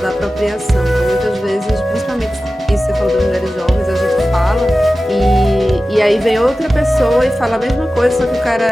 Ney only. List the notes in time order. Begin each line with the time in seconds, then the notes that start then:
0.14 C#5
0.24 D#5
0.72 B4
1.69 C#5
2.21 E5
2.71 D#5
3.20 C#5
3.47 B4
3.72 C#5
4.20 E5
4.71 D#5
4.97 E5
5.20 F#5
5.45 E5
5.71 C#5
6.21 E5
6.29 F#5
6.36 E5
6.71 D#5
7.23 C#5
7.49 B4
7.74 C#5
8.26 D#5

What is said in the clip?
da apropriação. Então, muitas vezes, principalmente isso você falou das mulheres jovens, a gente fala, e, e aí vem outra pessoa e fala a mesma coisa, só que o cara